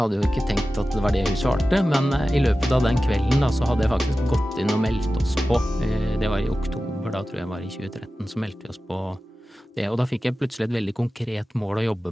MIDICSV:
0, 0, Header, 1, 6, 480
1, 0, Start_track
1, 0, Tempo, 342857
1, 321, Time_signature, 4, 2, 24, 8
1, 16740, End_track
2, 0, Start_track
2, 0, Title_t, "Grand piano"
2, 0, Program_c, 0, 0
2, 303, Note_on_c, 0, 81, 99
2, 543, Note_on_c, 0, 79, 99
2, 559, Note_off_c, 0, 81, 0
2, 1242, Note_off_c, 0, 79, 0
2, 1263, Note_on_c, 0, 79, 97
2, 1494, Note_off_c, 0, 79, 0
2, 1503, Note_on_c, 0, 77, 95
2, 2219, Note_on_c, 0, 76, 96
2, 2253, Note_off_c, 0, 77, 0
2, 2700, Note_on_c, 0, 74, 94
2, 2724, Note_off_c, 0, 76, 0
2, 3178, Note_on_c, 0, 77, 100
2, 3205, Note_off_c, 0, 74, 0
2, 3637, Note_off_c, 0, 77, 0
2, 3658, Note_on_c, 0, 77, 100
2, 4140, Note_on_c, 0, 81, 107
2, 4164, Note_off_c, 0, 77, 0
2, 4382, Note_on_c, 0, 79, 106
2, 4398, Note_off_c, 0, 81, 0
2, 5060, Note_off_c, 0, 79, 0
2, 5098, Note_on_c, 0, 79, 108
2, 5778, Note_off_c, 0, 79, 0
2, 6061, Note_on_c, 0, 83, 116
2, 6542, Note_on_c, 0, 81, 100
2, 6565, Note_off_c, 0, 83, 0
2, 7695, Note_off_c, 0, 81, 0
2, 7762, Note_on_c, 0, 86, 90
2, 13885, Note_off_c, 0, 86, 0
2, 16740, End_track
3, 0, Start_track
3, 0, Title_t, "Tine electric piano"
3, 0, Program_c, 1, 4
3, 304, Note_on_c, 1, 62, 95
3, 311, Note_on_c, 1, 60, 85
3, 319, Note_on_c, 1, 65, 86
3, 327, Note_on_c, 1, 67, 84
3, 336, Note_on_c, 1, 72, 105
3, 618, Control_c, 1, 64, 127
3, 1965, Note_off_c, 1, 62, 0
3, 1968, Note_off_c, 1, 60, 0
3, 1972, Note_off_c, 1, 65, 0
3, 1976, Note_off_c, 1, 67, 0
3, 1981, Note_off_c, 1, 72, 0
3, 1991, Note_on_c, 1, 60, 95
3, 1996, Note_on_c, 1, 62, 86
3, 1999, Note_on_c, 1, 65, 90
3, 2004, Note_on_c, 1, 67, 89
3, 2008, Note_on_c, 1, 72, 103
3, 2017, Control_c, 1, 64, 0
3, 2208, Note_off_c, 1, 60, 0
3, 2211, Note_off_c, 1, 62, 0
3, 2212, Note_off_c, 1, 65, 0
3, 2215, Note_off_c, 1, 67, 0
3, 2217, Note_off_c, 1, 72, 0
3, 2223, Note_on_c, 1, 60, 94
3, 2231, Note_on_c, 1, 62, 85
3, 2238, Note_on_c, 1, 65, 87
3, 2247, Note_on_c, 1, 67, 89
3, 2255, Note_on_c, 1, 72, 107
3, 2279, Control_c, 1, 64, 127
3, 3884, Note_off_c, 1, 60, 0
3, 3888, Note_off_c, 1, 62, 0
3, 3892, Note_off_c, 1, 65, 0
3, 3896, Note_off_c, 1, 67, 0
3, 3900, Note_off_c, 1, 72, 0
3, 3910, Note_on_c, 1, 60, 95
3, 3915, Note_on_c, 1, 62, 91
3, 3919, Note_on_c, 1, 65, 90
3, 3923, Note_on_c, 1, 67, 90
3, 3926, Note_on_c, 1, 72, 106
3, 4125, Note_off_c, 1, 60, 0
3, 4130, Note_off_c, 1, 62, 0
3, 4132, Note_off_c, 1, 65, 0
3, 4134, Note_off_c, 1, 67, 0
3, 4136, Note_off_c, 1, 72, 0
3, 4141, Note_on_c, 1, 60, 96
3, 4149, Note_on_c, 1, 62, 87
3, 4158, Note_on_c, 1, 64, 89
3, 4166, Note_on_c, 1, 67, 89
3, 4173, Note_on_c, 1, 71, 106
3, 4179, Control_c, 1, 64, 0
3, 4428, Control_c, 1, 64, 127
3, 5804, Note_off_c, 1, 60, 0
3, 5807, Note_off_c, 1, 62, 0
3, 5812, Note_off_c, 1, 64, 0
3, 5816, Note_off_c, 1, 67, 0
3, 5819, Note_off_c, 1, 71, 0
3, 5833, Note_on_c, 1, 60, 97
3, 5838, Note_on_c, 1, 62, 88
3, 5841, Note_on_c, 1, 64, 89
3, 5846, Note_on_c, 1, 67, 88
3, 5849, Note_on_c, 1, 71, 108
3, 6049, Note_off_c, 1, 60, 0
3, 6052, Note_off_c, 1, 62, 0
3, 6053, Note_off_c, 1, 64, 0
3, 6056, Note_off_c, 1, 67, 0
3, 6057, Note_off_c, 1, 71, 0
3, 6065, Note_on_c, 1, 60, 96
3, 6073, Note_on_c, 1, 64, 87
3, 6081, Note_on_c, 1, 65, 89
3, 6089, Note_on_c, 1, 67, 90
3, 6097, Control_c, 1, 64, 0
3, 6098, Note_on_c, 1, 69, 104
3, 6357, Control_c, 1, 64, 127
3, 7725, Note_off_c, 1, 60, 0
3, 7729, Note_off_c, 1, 64, 0
3, 7733, Note_off_c, 1, 65, 0
3, 7737, Note_off_c, 1, 67, 0
3, 7738, Note_on_c, 1, 62, 88
3, 7742, Note_off_c, 1, 69, 0
3, 7749, Note_on_c, 1, 64, 82
3, 7761, Note_on_c, 1, 65, 79
3, 7774, Note_on_c, 1, 67, 78
3, 7778, Control_c, 1, 64, 0
3, 7785, Note_on_c, 1, 72, 95
3, 7885, Control_c, 1, 64, 127
3, 8018, Control_c, 1, 64, 0
3, 8232, Control_c, 1, 64, 127
3, 13873, Note_off_c, 1, 62, 0
3, 13878, Note_off_c, 1, 64, 0
3, 13884, Note_off_c, 1, 65, 0
3, 13891, Note_off_c, 1, 67, 0
3, 13897, Note_off_c, 1, 72, 0
3, 15360, Control_c, 1, 64, 0
3, 16740, End_track
4, 0, Start_track
4, 0, Title_t, "Analog synth pad"
4, 0, Program_c, 2, 89
4, 319, Note_on_c, 2, 53, 84
4, 319, Note_on_c, 2, 60, 76
4, 319, Note_on_c, 2, 67, 91
4, 319, Note_on_c, 2, 77, 73
4, 1982, Note_off_c, 2, 77, 0
4, 2000, Note_on_c, 2, 62, 80
4, 4121, Note_off_c, 2, 53, 0
4, 4121, Note_off_c, 2, 67, 0
4, 4159, Note_on_c, 2, 52, 81
4, 4160, Note_on_c, 2, 71, 93
4, 6023, Note_off_c, 2, 60, 0
4, 6039, Note_off_c, 2, 62, 0
4, 6060, Note_off_c, 2, 52, 0
4, 6060, Note_off_c, 2, 71, 0
4, 6082, Note_on_c, 2, 53, 83
4, 6082, Note_on_c, 2, 57, 75
4, 6082, Note_on_c, 2, 67, 91
4, 6082, Note_on_c, 2, 76, 76
4, 7744, Note_off_c, 2, 53, 0
4, 7744, Note_off_c, 2, 57, 0
4, 7744, Note_off_c, 2, 67, 0
4, 7744, Note_off_c, 2, 76, 0
4, 7759, Note_on_c, 2, 76, 80
4, 7760, Note_on_c, 2, 60, 80
4, 7760, Note_on_c, 2, 67, 96
4, 7761, Note_on_c, 2, 53, 86
4, 12904, Note_off_c, 2, 53, 0
4, 12904, Note_off_c, 2, 60, 0
4, 12904, Note_off_c, 2, 67, 0
4, 12904, Note_off_c, 2, 76, 0
4, 16740, End_track
5, 0, Start_track
5, 0, Title_t, "Sub bass"
5, 0, Program_c, 3, 38
5, 320, Note_on_c, 3, 26, 99
5, 1022, Note_off_c, 3, 26, 0
5, 1040, Note_on_c, 3, 26, 100
5, 1982, Note_off_c, 3, 26, 0
5, 2000, Note_on_c, 3, 31, 102
5, 2462, Note_off_c, 3, 31, 0
5, 2960, Note_on_c, 3, 31, 100
5, 3199, Note_on_c, 3, 36, 97
5, 3220, Note_off_c, 3, 31, 0
5, 3804, Note_on_c, 3, 33, 104
5, 3825, Note_off_c, 3, 36, 0
5, 4141, Note_off_c, 3, 33, 0
5, 4160, Note_on_c, 3, 36, 102
5, 4862, Note_off_c, 3, 36, 0
5, 4880, Note_on_c, 3, 36, 99
5, 6062, Note_off_c, 3, 36, 0
5, 6801, Note_on_c, 3, 29, 102
5, 7042, Note_on_c, 3, 33, 101
5, 7063, Note_off_c, 3, 29, 0
5, 7399, Note_off_c, 3, 33, 0
5, 7408, Note_on_c, 3, 36, 96
5, 7742, Note_off_c, 3, 36, 0
5, 7760, Note_on_c, 3, 26, 101
5, 9384, Note_off_c, 3, 26, 0
5, 16740, End_track
6, 0, Start_track
6, 0, Title_t, "Drums"
6, 320, Note_on_c, 9, 36, 119
6, 320, Note_on_c, 9, 42, 97
6, 460, Note_off_c, 9, 36, 0
6, 460, Note_off_c, 9, 42, 0
6, 561, Note_on_c, 9, 42, 72
6, 701, Note_off_c, 9, 42, 0
6, 800, Note_on_c, 9, 38, 121
6, 800, Note_on_c, 9, 42, 97
6, 940, Note_off_c, 9, 38, 0
6, 940, Note_off_c, 9, 42, 0
6, 1040, Note_on_c, 9, 42, 71
6, 1180, Note_off_c, 9, 42, 0
6, 1280, Note_on_c, 9, 42, 99
6, 1420, Note_off_c, 9, 42, 0
6, 1520, Note_on_c, 9, 36, 105
6, 1520, Note_on_c, 9, 42, 71
6, 1660, Note_off_c, 9, 36, 0
6, 1660, Note_off_c, 9, 42, 0
6, 1760, Note_on_c, 9, 38, 118
6, 1760, Note_on_c, 9, 42, 98
6, 1900, Note_off_c, 9, 38, 0
6, 1900, Note_off_c, 9, 42, 0
6, 1999, Note_on_c, 9, 42, 73
6, 2126, Note_off_c, 9, 42, 0
6, 2126, Note_on_c, 9, 42, 39
6, 2239, Note_off_c, 9, 42, 0
6, 2239, Note_on_c, 9, 42, 98
6, 2240, Note_on_c, 9, 36, 127
6, 2379, Note_off_c, 9, 42, 0
6, 2380, Note_off_c, 9, 36, 0
6, 2480, Note_on_c, 9, 42, 72
6, 2620, Note_off_c, 9, 42, 0
6, 2720, Note_on_c, 9, 38, 126
6, 2720, Note_on_c, 9, 42, 98
6, 2860, Note_off_c, 9, 38, 0
6, 2860, Note_off_c, 9, 42, 0
6, 2959, Note_on_c, 9, 36, 66
6, 2960, Note_on_c, 9, 42, 72
6, 3099, Note_off_c, 9, 36, 0
6, 3100, Note_off_c, 9, 42, 0
6, 3199, Note_on_c, 9, 42, 101
6, 3339, Note_off_c, 9, 42, 0
6, 3439, Note_on_c, 9, 36, 113
6, 3439, Note_on_c, 9, 42, 69
6, 3579, Note_off_c, 9, 36, 0
6, 3579, Note_off_c, 9, 42, 0
6, 3679, Note_on_c, 9, 38, 124
6, 3679, Note_on_c, 9, 42, 97
6, 3819, Note_off_c, 9, 38, 0
6, 3819, Note_off_c, 9, 42, 0
6, 3919, Note_on_c, 9, 42, 71
6, 4046, Note_off_c, 9, 42, 0
6, 4046, Note_on_c, 9, 42, 38
6, 4159, Note_off_c, 9, 42, 0
6, 4159, Note_on_c, 9, 36, 127
6, 4159, Note_on_c, 9, 42, 96
6, 4299, Note_off_c, 9, 36, 0
6, 4299, Note_off_c, 9, 42, 0
6, 4400, Note_on_c, 9, 42, 70
6, 4540, Note_off_c, 9, 42, 0
6, 4640, Note_on_c, 9, 38, 125
6, 4640, Note_on_c, 9, 42, 94
6, 4780, Note_off_c, 9, 38, 0
6, 4780, Note_off_c, 9, 42, 0
6, 4880, Note_on_c, 9, 42, 71
6, 5020, Note_off_c, 9, 42, 0
6, 5121, Note_on_c, 9, 42, 97
6, 5261, Note_off_c, 9, 42, 0
6, 5360, Note_on_c, 9, 36, 112
6, 5361, Note_on_c, 9, 42, 70
6, 5500, Note_off_c, 9, 36, 0
6, 5501, Note_off_c, 9, 42, 0
6, 5600, Note_on_c, 9, 38, 126
6, 5600, Note_on_c, 9, 42, 97
6, 5740, Note_off_c, 9, 38, 0
6, 5740, Note_off_c, 9, 42, 0
6, 5840, Note_on_c, 9, 42, 70
6, 5967, Note_off_c, 9, 42, 0
6, 5967, Note_on_c, 9, 42, 39
6, 6080, Note_off_c, 9, 42, 0
6, 6080, Note_on_c, 9, 42, 91
6, 6081, Note_on_c, 9, 36, 126
6, 6220, Note_off_c, 9, 42, 0
6, 6221, Note_off_c, 9, 36, 0
6, 6320, Note_on_c, 9, 42, 67
6, 6460, Note_off_c, 9, 42, 0
6, 6561, Note_on_c, 9, 38, 122
6, 6561, Note_on_c, 9, 42, 94
6, 6701, Note_off_c, 9, 38, 0
6, 6701, Note_off_c, 9, 42, 0
6, 6801, Note_on_c, 9, 36, 65
6, 6802, Note_on_c, 9, 42, 68
6, 6941, Note_off_c, 9, 36, 0
6, 6942, Note_off_c, 9, 42, 0
6, 7041, Note_on_c, 9, 42, 94
6, 7181, Note_off_c, 9, 42, 0
6, 7281, Note_on_c, 9, 36, 106
6, 7281, Note_on_c, 9, 42, 67
6, 7421, Note_off_c, 9, 36, 0
6, 7421, Note_off_c, 9, 42, 0
6, 7522, Note_on_c, 9, 38, 127
6, 7522, Note_on_c, 9, 42, 91
6, 7662, Note_off_c, 9, 38, 0
6, 7662, Note_off_c, 9, 42, 0
6, 7760, Note_on_c, 9, 49, 90
6, 7761, Note_on_c, 9, 36, 116
6, 7900, Note_off_c, 9, 49, 0
6, 7901, Note_off_c, 9, 36, 0
6, 16740, End_track
0, 0, End_of_file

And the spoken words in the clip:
hadde jo ikke tenkt at det var det hun svarte, men eh, i løpet av den kvelden da, så hadde jeg faktisk gått inn og meldt oss på. Eh, Det var i oktober, da tror jeg var i 2013, så meldte vi oss på det, og da fikk jeg plutselig et veldig konkret mål å jobbe